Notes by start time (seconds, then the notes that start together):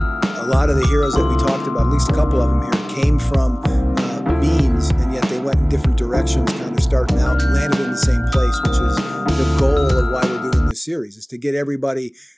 Already playing: D2 F3 A3 C4 E4 F6
0.23 snare, clap
0.53 D2, kick
0.83 D6, kick
1.03 E6
1.13 C2 D2 F3 A3 C4 E4 C6
1.48 snare, clap
1.78 B1
2.08 C2 D#3 G3 A#3 D4, kick
2.73 snare, clap
3.03 A#1, kick
3.34 kick
3.63 C2 D#3 G3 A#3 C4, kick
3.98 snare, clap
4.26 D2 F3 A3 C4 E4
4.59 kick
4.90 kick
5.23 snare, clap
5.53 D2, kick
5.84 kick
6.13 C2 D2 F3 A3 C4 E4
6.48 snare, clap
6.78 B1, kick
7.08 C2 D#3 G3 A#3 D4, kick, closed hi-hat
7.26 F6
7.39 G6, closed hi-hat
7.73 snare, clap, closed hi-hat
8.03 A#1, kick, closed hi-hat
8.32 D#6, kick, closed hi-hat
8.54 F6
8.63 C2 D#3 G3 A#3 C4 D#6, kick, closed hi-hat
8.98 snare, clap, closed hi-hat
9.26 D2 F3 A3 C4 E4, open hi-hat
9.58 kick, closed hi-hat
9.77 E6
9.89 F6, kick, closed hi-hat
10.23 snare, clap, closed hi-hat
10.53 D2, kick, closed hi-hat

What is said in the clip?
a lot of the heroes that we talked about, at least a couple of them here, came from uh, means, and yet they went in different directions, kind of starting out, landed in the same place, which is the goal of why we're doing this series, is to get everybody